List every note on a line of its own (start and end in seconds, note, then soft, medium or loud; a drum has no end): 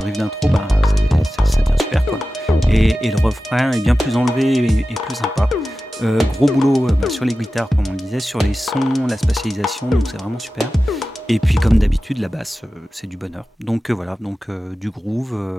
0.00 11.72 D#5 medium
0.00 closed hi-hat soft
0.15 closed hi-hat medium
0.42 kick soft
0.42 closed hi-hat loud
0.45 kick medium
0.47 kick medium
0.49 kick medium
0.51 kick medium
0.54 kick loud
0.54 closed hi-hat soft
0.54 percussion blips soft
0.70 1.07 G#1 loud
0.70 closed hi-hat medium
0.84 percussion blips medium
0.90 closed hi-hat soft
0.97 closed hi-hat medium
1.11 1.23 D#2 medium
1.11 kick loud
1.11 closed hi-hat soft
1.15 kick medium
1.18 kick medium
1.21 kick medium
1.21 closed hi-hat medium
1.39 1.50 G#1 medium
1.39 closed hi-hat soft
1.39 percussion blips medium
1.52 1.64 D#1 medium
1.52 closed hi-hat medium
1.66 1.78 D#1 medium
1.66 closed hi-hat soft
1.80 snare loud
1.80 closed hi-hat medium
1.94 kick loud
1.94 closed hi-hat soft
2.07 high tom medium
2.21 closed hi-hat soft
2.21 percussion blips soft
2.35 closed hi-hat medium
2.49 2.60 D#2 medium
2.49 high tom medium
2.62 2.85 D#1 medium
2.62 kick medium
2.62 closed hi-hat medium
2.67 kick medium
2.72 kick medium
2.76 kick medium
2.76 closed hi-hat soft
2.81 kick medium
2.85 kick loud
2.90 closed hi-hat medium
3.04 closed hi-hat soft
3.17 kick loud
3.17 closed hi-hat medium
3.31 closed hi-hat soft
3.45 closed hi-hat medium
3.59 closed hi-hat soft
3.73 open hi-hat medium
3.86 kick loud
4.00 snare loud
4.00 closed hi-hat medium
4.14 closed hi-hat soft
4.28 closed hi-hat medium
4.28 percussion blips soft
4.41 closed hi-hat soft
4.55 closed hi-hat medium
4.69 kick loud
4.69 open hi-hat medium
4.96 closed hi-hat medium
4.96 percussion blips soft
5.00 percussion blips soft
5.03 percussion blips soft
5.07 closed hi-hat medium
5.07 percussion blips soft
5.10 percussion blips soft
5.14 percussion blips soft
5.17 percussion blips soft
5.20 closed hi-hat soft
5.20 percussion blips soft
5.24 percussion blips medium
5.38 kick loud
5.38 closed hi-hat medium
5.51 closed hi-hat soft
5.51 high tom loud
5.65 closed hi-hat medium
5.79 closed hi-hat soft
5.93 open hi-hat medium
6.20 kick loud
6.20 snare loud
6.20 closed hi-hat medium
6.34 closed hi-hat soft
6.48 closed hi-hat medium
6.48 high tom medium
6.62 closed hi-hat soft
6.62 percussion blips soft
6.75 closed hi-hat medium
6.89 kick loud
6.89 closed hi-hat soft
7.03 closed hi-hat soft
7.03 high tom medium
7.06 closed hi-hat soft
7.10 closed hi-hat medium
7.13 closed hi-hat medium
7.17 closed hi-hat soft
7.30 closed hi-hat medium
7.44 closed hi-hat soft
7.58 closed hi-hat medium
7.72 kick medium
7.85 closed hi-hat medium
7.99 closed hi-hat soft
8.20 open hi-hat medium
8.27 closed hi-hat soft
8.40 kick loud
8.40 snare loud
8.40 closed hi-hat medium
8.54 closed hi-hat soft
8.68 percussion blips medium
8.72 percussion blips soft
8.77 percussion blips soft
8.82 closed hi-hat soft
8.82 percussion blips soft
8.86 percussion blips soft
8.91 percussion blips soft
8.95 closed hi-hat medium
9.09 open hi-hat medium
9.23 kick loud
9.23 closed hi-hat medium
9.30 closed hi-hat medium
9.37 closed hi-hat medium
9.37 percussion blips soft
9.44 closed hi-hat soft
9.50 closed hi-hat medium
9.64 closed hi-hat soft
9.64 percussion blips medium
9.78 closed hi-hat medium
9.92 kick loud
9.92 closed hi-hat soft
9.92 high tom loud
10.01 closed hi-hat soft
10.05 closed hi-hat medium
10.10 closed hi-hat soft
10.19 closed hi-hat soft
10.40 open hi-hat medium
10.47 closed hi-hat soft
10.61 snare loud
10.61 closed hi-hat medium
10.74 kick loud
10.74 closed hi-hat soft
10.88 high tom medium
11.02 closed hi-hat medium
11.02 percussion blips soft
11.16 closed hi-hat medium
11.29 closed hi-hat soft
11.43 kick loud
11.50 kick medium
11.57 kick medium
11.57 closed hi-hat soft
11.57 percussion blips soft
11.60 closed hi-hat soft
11.64 kick medium
11.64 closed hi-hat soft
11.67 closed hi-hat soft
11.71 11.96 D#1 medium
11.71 kick loud
11.71 closed hi-hat soft
11.74 closed hi-hat soft
11.78 closed hi-hat soft
11.81 closed hi-hat soft